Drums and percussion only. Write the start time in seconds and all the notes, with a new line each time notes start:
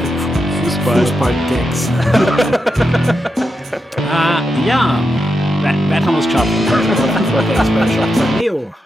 0.05 shaker
0.34 kick, crash, shaker
0.64 shaker
0.80 shaker
0.94 snare, crash, shaker
1.23 kick, shaker
1.52 kick, crash, shaker
1.84 shaker
2.14 snare, crash, shaker
2.43 shaker
2.75 kick, crash, shaker
3.04 shaker
3.36 snare, crash, shaker
3.64 shaker
6.37 kick, crash, shaker
6.66 shaker
6.83 shaker
6.96 snare, crash, shaker
7.10 shaker
7.26 shaker
7.41 shaker
7.55 kick, crash, shaker
7.87 shaker
8.02 shaker
8.16 snare, crash, shaker